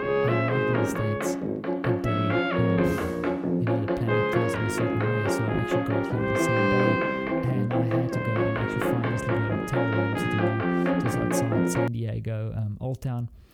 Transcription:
0.02 C#2 G#4 C#5, davul low
0.15 davul high
0.28 F3 C#4 C5 E5, davul high
0.38 davul high
0.48 G#1 G#4 C5, davul high
0.62 davul high
0.74 F3 C#4 G4 A#4, davul high
0.86 davul high
0.95 C#2 G#4 C#5, davul high, davul low
1.21 F3 C#4, davul high
1.42 G#1, davul low
1.64 F3 C#4, davul high
1.74 davul high
1.84 F3 C#4, davul high
1.94 davul high
2.04 A#1 C#5 E5, davul low
2.17 davul high
2.30 F3 C#4 C#5 F5, davul high
2.41 davul high
2.51 F2 A#4 C#5, davul high
2.66 davul high
2.77 F3 C#4 G#4 C5, davul high
2.89 davul high
2.98 A#1 A#4 C#5, davul high, davul low
3.23 F3 C#4, davul high
3.43 F2, davul low
3.67 F3 C#4, davul high
3.79 davul high
3.88 F3 C#4, davul high
3.98 davul high
4.07 C#2 G#4 C5, davul low
4.20 davul high
4.33 F3 C#4 A#4 C#5, davul high
4.44 davul high
4.54 G#1 F4 A#4, davul high
4.68 davul high
4.78 F3 C#4 F4 G#4, davul high
4.90 davul high
5.00 C#2 G#4 C5, davul high, davul low
5.24 F3 C#4 G4 A#4, davul high
5.46 G#1 F4 G#4, davul low
5.71 F3 C#4, davul high
5.81 davul high
5.90 F3 C#4 G4 A#4, davul high
6.00 davul high
6.10 C2 G4 C5, davul low
6.23 davul high
6.33 E3 C4, davul high
6.47 davul high
6.56 G2, davul high
6.68 davul high
6.80 C4, davul high
6.85 E3
6.90 davul high
7.01 C2, davul high, davul low
7.14 davul high
7.27 E3 C4, davul high
7.38 davul high
7.48 G2, davul low
7.59 davul high
7.71 E3 C4, davul high
7.81 davul high
7.91 E3 C4, davul high
8.08 C#2 C5 C#5
8.12 davul low
8.25 davul high
8.36 F3 C#4 C#5, davul high
8.47 davul high
8.56 G#1 A#4, davul high
8.71 davul high
8.81 F3 C#4 G#4, davul high
8.93 davul high
9.02 C#2 C5, davul high, davul low
9.29 F3 C#4 A#4, davul high
9.49 G#1 G#4, davul low
9.73 F3 C#4 A#4, davul high
9.83 davul high
9.93 F3 C#4, davul high
10.02 davul high
10.13 A#1 G#4, davul low
10.26 davul high
10.38 F3 C#4 G4, davul high
10.49 davul high
10.60 F2 G4, davul high
10.71 davul high
10.85 F3 C#4 G#4, davul high
10.96 davul high
11.04 A#1 G4, davul high, davul low
11.31 F3 C#4 G#4, davul high
11.52 F2 A#4, davul low
11.75 F3 C#4, davul high

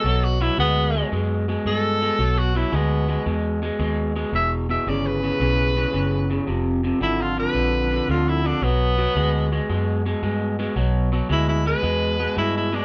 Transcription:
Already playing: A4
0.04 B1 B2 F#3
0.24 F#4
0.41 B2 F#3 E4
0.58 D2 B2 G#3 B3
0.94 B2 G#3
1.12 F#2 B2 G#3
1.48 B2 G#3
1.65 G2 B2 G#3 A4
2.01 B2 G#3
2.19 B1 B2 F#3
2.38 F#4
2.55 B2 F#3 E4
2.72 D2 B2 G#3 B3
3.08 B2 G#3
3.26 E2 B2 G#3
3.62 B2 G#3
3.79 D#2 B2 G#3
4.16 B2 G#3
4.32 E1 E2 B2 E5
4.69 E2 B2 E5
4.87 G1 E2 C#3 D5
5.06 B4
5.23 E2 C#3
5.40 B1 E2 C#3
5.76 E2 C#3
5.93 F#1 E2 C#3
6.30 E2 C#3
6.47 F1 F2 C3
6.83 F2 C3
7.00 G#1 F2 D3 E4
7.21 F4
7.37 F2 D3 B4
7.54 A#1 F2 D3
7.91 F2 D3
8.08 D2 F2 D3 F4
8.29 E4
8.44 F2 D3 D4
8.62 B1 B2 F#3 B3
8.98 B2 F#3
9.15 D2 B2 G#3
9.52 B2 G#3
9.69 F#2 B2 G#3
10.06 B2 G#3
10.22 G2 B2 G#3
10.59 B2 G#3
10.76 B1 B2 F#3
11.12 B2 F#3
11.29 D2 B2 G#3 E4
11.49 E4
11.66 B2 G#3 B4
11.83 E2 B2 G#3
12.19 B2 G#3
12.36 G2 B2 G#3 E4
12.57 E4
12.72 B2 G#3 D4

